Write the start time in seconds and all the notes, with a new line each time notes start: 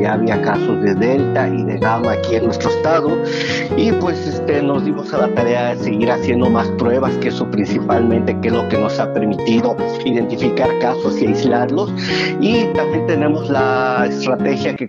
Already playing: A#2
0.12 F#3 C#4 F4
0.33 D#3 F#3 C#4 F4 G#4
0.55 F#4
0.96 F#3 C#4 F4
1.17 A#2 F#4
1.39 F#3 C#4
1.81 E3 A#3 C#4 B4
2.01 F#2 C#5
2.43 E3 A#3 C#4
2.67 A#4
2.85 C#3
3.07 E3 A#3 C#4 A#4
3.48 E3 A#3 C#4
3.69 F#2 E3 A#3 C#4 G#4
3.92 F#4
4.00 E4
4.05 F#4
4.32 E3 A#3 C#4
4.52 C#3 F#4
4.74 G3 A3 E4
5.16 F#3 G#3 D#4 A4
5.37 B2 B4
5.79 F#3 G#3 D#4
6.02 A#4
6.21 F#2
6.41 F#3 G#3 D#4 A#4
6.83 F#3 G#3 D#4
7.04 B2 F#3 G#3 D#4 G#4
7.28 F#4
7.67 F#3 G#3 D#4
7.90 F#2 F#4
8.10 F#3 G#3 D#4
8.51 A#3 F4 G#4 B4
8.72 C#3 C#5
9.16 A#3 F4 G#4
9.39 A#4
9.57 C#3
9.78 A#3 F4 G#4 A#4
10.20 B3 D#4 G#4
10.40 F3 G#4
10.65 A#4
11.04 G#3 B3 D4
11.25 A#2 G#4
11.45 G#3 B3 D4
11.87 F#3 C#4
12.08 D#3 F#4
12.50 F#3 C#4 F4
12.54 A#4
12.75 A#4
12.92 A#2
13.14 F#3 C#4 F4
13.54 G#3 C#4 F4
13.59 G#4
13.76 C#3
13.97 G#3 C#4 F4
14.39 G#3 C#4 F4
14.60 C#3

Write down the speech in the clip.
ya había casos de Delta y de Gamma aquí en nuestro estado. Y pues este, nos dimos a la tarea de seguir haciendo más pruebas, que eso principalmente, que es lo que nos ha permitido identificar casos y aislarlos. Y también tenemos la estrategia que